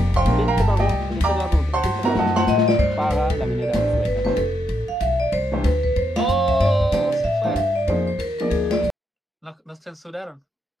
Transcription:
0.00 0.25 F1 loud
0.00 0.13 D5 medium
0.00 0.13 G5 medium
0.00 0.13 A#5 medium
0.00 0.13 D6 loud
0.14 0.45 C5 medium
0.14 0.45 F5 medium
0.14 0.45 G5 medium
0.14 0.45 C6 loud
0.14 kick medium
0.14 ride medium
0.25 0.56 A#1 loud
0.25 0.44 A3 medium
0.25 0.44 D4 medium
0.25 0.44 G4 medium
0.25 0.45 A#4 medium
0.25 ride medium
0.48 0.59 A#4 medium
0.48 0.58 F5 medium
0.48 0.59 G5 medium
0.48 0.58 A#5 loud
0.57 0.88 G1 loud
0.57 0.79 A4 medium
0.57 0.78 A5 medium
0.57 hi-hat pedal medium
0.57 ride medium
0.68 snare soft
0.77 1.08 G4 medium
0.77 1.08 D5 medium
0.77 1.08 D#5 medium
0.77 1.08 G5 medium
0.77 snare medium
0.77 ride medium
0.89 1.19 C2 medium
0.89 ride medium
1.00 snare soft
1.10 snare medium
1.20 1.51 D#2 medium
1.20 1.70 D5 medium
1.20 1.70 D6 loud
1.20 hi-hat pedal medium
1.20 ride medium
1.24 1.52 G5 medium
1.24 1.52 A#5 medium
1.40 ride medium
1.52 1.83 D2 medium
1.52 ride medium
1.74 2.02 C5 medium
1.74 2.03 F#5 medium
1.74 2.03 A5 medium
1.74 2.02 C6 loud
1.83 2.14 G2 medium
1.83 hi-hat pedal medium
1.83 ride medium
1.94 snare soft
2.03 2.45 A3 medium
2.03 2.45 C4 medium
2.03 2.45 D#4 medium
2.03 2.45 F#4 medium
2.03 2.16 A#4 medium
2.03 2.16 A#5 loud
2.03 snare medium
2.03 ride medium
2.15 2.46 F#2 medium
2.15 2.36 A4 medium
2.15 2.35 F#5 medium
2.15 2.35 A5 medium
2.15 snare medium
2.19 2.37 D#5 medium
2.26 snare medium
2.36 2.65 C5 medium
2.36 2.42 F#5 loud
2.36 2.66 F#5 medium
2.36 2.66 A5 medium
2.36 2.65 C6 loud
2.36 snare medium
2.47 2.78 A2 medium
2.47 2.66 D#5 loud
2.47 snare medium
2.47 hi-hat pedal medium
2.58 snare medium
2.68 2.80 D5 medium
2.68 snare loud
2.79 3.09 G2 medium
2.79 3.12 C5 medium
2.79 kick medium
2.79 crash medium
2.90 snare soft
3.00 snare soft
3.10 3.41 C2 medium
3.10 3.19 B4 medium
3.10 hi-hat pedal medium
3.10 ride medium
3.30 3.63 A4 medium
3.30 kick medium
3.30 ride medium
3.42 3.73 B1 medium
3.62 4.03 D5 medium
3.73 4.04 A1 medium
3.73 3.92 E3 medium
3.73 3.92 A3 medium
3.73 3.92 D4 medium
3.73 3.92 G4 soft
3.73 3.93 C5 medium
3.73 snare soft
3.73 hi-hat pedal medium
3.73 ride medium
3.94 kick medium
4.05 4.36 G1 medium
4.05 4.24 B4 medium
4.05 ride medium
4.16 snare soft
4.24 4.36 E3 medium
4.24 4.36 A3 medium
4.24 4.36 D4 medium
4.24 4.37 G4 medium
4.24 4.36 B4 medium
4.24 4.37 C5 medium
4.24 snare soft
4.36 4.68 F1 medium
4.36 4.85 A4 medium
4.36 hi-hat pedal soft
4.36 ride medium
4.69 4.88 A1 medium
4.69 ride soft
4.88 5.01 F5 medium
4.88 muted upright bass stroke soft
5.00 5.32 B1 medium
5.00 5.21 E5 medium
5.00 hi-hat pedal medium
5.00 ride medium
5.20 5.25 D5 medium
5.32 5.64 C2 medium
5.32 5.66 C5 medium
5.32 ride medium
5.52 5.63 E3 medium
5.52 5.64 A3 medium
5.52 5.63 D4 medium
5.52 5.64 G4 medium
5.52 5.64 C5 medium
5.64 5.95 D2 medium
5.64 5.73 B4 medium
5.64 snare soft
5.64 hi-hat pedal soft
5.64 ride medium
5.83 5.97 B4 medium
5.83 kick medium
5.96 6.28 E2 medium
5.96 6.15 C5 medium
5.96 ride medium
6.16 6.49 F5 medium
6.16 snare medium
6.16 ride medium
6.28 6.60 F2 medium
6.28 hi-hat pedal medium
6.48 6.54 E5 medium
6.48 kick medium
6.48 ride soft
6.60 6.91 G2 medium
6.60 6.90 D5 medium
6.60 snare soft
6.60 ride medium
6.80 kick soft
6.92 7.23 C3 medium
6.92 7.11 E3 medium
6.92 7.11 A3 soft
6.92 7.11 D4 soft
6.92 7.11 G4 medium
6.92 7.11 C5 medium
6.92 7.22 D5 medium
6.92 hi-hat pedal medium
6.92 ride medium
7.12 ride medium
7.24 7.55 A2 medium
7.24 7.43 E5 medium
7.44 7.55 E3 medium
7.44 7.55 A3 medium
7.44 7.55 D4 medium
7.44 7.56 G4 medium
7.44 7.56 C5 medium
7.44 7.56 F5 medium
7.55 7.87 G2 medium
7.55 7.75 E5 medium
7.55 hi-hat pedal medium
7.55 ride medium
7.76 7.87 D5 medium
7.88 8.18 F2 medium
7.88 8.06 F3 medium
7.88 8.06 A#3 medium
7.88 8.07 D#4 medium
7.88 8.07 G#4 medium
7.88 8.06 C5 medium
7.88 8.07 C5 medium
7.88 ride medium
8.07 8.20 C5 medium
8.19 8.50 D#2 medium
8.19 8.37 A#4 medium
8.19 hi-hat pedal soft
8.19 ride medium
8.39 8.82 F3 medium
8.39 8.82 A#3 medium
8.39 8.82 D#4 medium
8.39 8.82 G#4 medium
8.39 8.52 A#4 medium
8.39 8.83 D5 medium
8.39 ride soft
8.51 8.82 D2 medium
8.51 8.72 G#4 medium
8.51 ride medium
8.71 8.90 D5 medium
8.71 snare medium
8.71 ride medium
8.83 8.90 C2 medium
8.83 hi-hat pedal soft

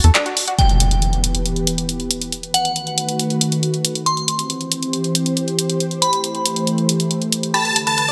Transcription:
0.04 0.11 E2 medium
0.04 0.10 A4 medium
0.04 closed hi-hat medium
0.15 0.24 D4 loud
0.15 clap loud
0.15 closed hi-hat medium
0.26 0.35 F#4 medium
0.26 closed hi-hat soft
0.37 open hi-hat medium
0.48 0.54 F#4 medium
0.48 closed hi-hat medium
0.59 2.31 E3 medium
0.59 2.31 B3 medium
0.59 2.31 G4 medium
0.59 2.31 B4 medium
0.59 1.15 G5 medium
0.59 closed hi-hat soft
0.59 impact medium
0.69 closed hi-hat soft
0.80 closed hi-hat medium
0.91 closed hi-hat soft
1.02 closed hi-hat soft
1.13 closed hi-hat soft
1.24 closed hi-hat medium
1.35 closed hi-hat soft
1.46 closed hi-hat soft
1.56 closed hi-hat soft
1.67 closed hi-hat medium
1.78 closed hi-hat soft
1.89 closed hi-hat soft
2.00 closed hi-hat soft
2.11 closed hi-hat medium
2.22 closed hi-hat soft
2.32 4.05 D#3 medium
2.32 4.05 A3 medium
2.32 4.05 F#4 medium
2.32 4.05 B4 medium
2.32 closed hi-hat soft
2.43 closed hi-hat soft
2.54 3.11 F#5 medium
2.54 closed hi-hat medium
2.65 closed hi-hat soft
2.76 closed hi-hat soft
2.87 closed hi-hat soft
2.98 closed hi-hat medium
3.09 closed hi-hat soft
3.19 closed hi-hat soft
3.30 closed hi-hat soft
3.41 closed hi-hat medium
3.52 closed hi-hat soft
3.63 closed hi-hat soft
3.74 closed hi-hat soft
3.85 closed hi-hat medium
3.95 closed hi-hat soft
4.06 5.79 E3 medium
4.06 5.79 C4 medium
4.06 7.51 G4 medium
4.06 7.51 C5 medium
4.06 4.63 C6 medium
4.06 closed hi-hat soft
4.17 closed hi-hat soft
4.28 closed hi-hat medium
4.39 closed hi-hat soft
4.50 closed hi-hat soft
4.61 closed hi-hat soft
4.72 closed hi-hat medium
4.83 closed hi-hat soft
4.93 closed hi-hat soft
5.04 closed hi-hat soft
5.15 closed hi-hat medium
5.26 closed hi-hat soft
5.37 closed hi-hat soft
5.48 closed hi-hat soft
5.59 closed hi-hat medium
5.70 closed hi-hat soft
5.80 7.53 E3 medium
5.80 7.53 A3 medium
5.80 closed hi-hat soft
5.91 closed hi-hat soft
6.02 6.58 B5 medium
6.02 closed hi-hat medium
6.13 closed hi-hat soft
6.24 closed hi-hat soft
6.35 closed hi-hat soft
6.46 closed hi-hat medium
6.56 closed hi-hat soft
6.67 closed hi-hat soft
6.78 closed hi-hat soft
6.89 closed hi-hat medium
7.00 closed hi-hat soft
7.11 closed hi-hat soft
7.22 closed hi-hat soft
7.32 closed hi-hat medium
7.43 closed hi-hat soft
7.54 8.12 D3 medium
7.54 8.12 A3 medium
7.54 7.63 G4 medium
7.54 8.12 G4 medium
7.54 8.12 B4 medium
7.54 7.79 A5 loud
7.54 8.11 B5 medium
7.54 closed hi-hat soft
7.65 7.74 B4 medium
7.65 closed hi-hat soft
7.76 closed hi-hat medium
7.87 7.93 B4 medium
7.87 8.12 A5 medium
7.87 closed hi-hat soft
7.98 8.03 B4 medium
7.98 closed hi-hat soft
8.09 8.12 D5 medium
8.09 closed hi-hat soft

